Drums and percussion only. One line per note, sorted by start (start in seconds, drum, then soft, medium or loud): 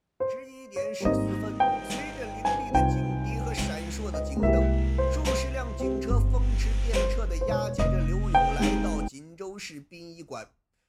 1.04 brush sweep soft
1.90 snare soft
1.90 hi-hat pedal soft
2.45 snare soft
2.74 brush sweep soft
3.57 snare soft
3.57 hi-hat pedal soft
4.41 brush sweep soft
5.25 snare soft
5.25 hi-hat pedal soft
6.09 brush sweep soft
6.93 snare soft
6.93 hi-hat pedal soft
7.78 brush sweep soft
7.78 snare soft
8.62 snare soft
8.62 hi-hat pedal soft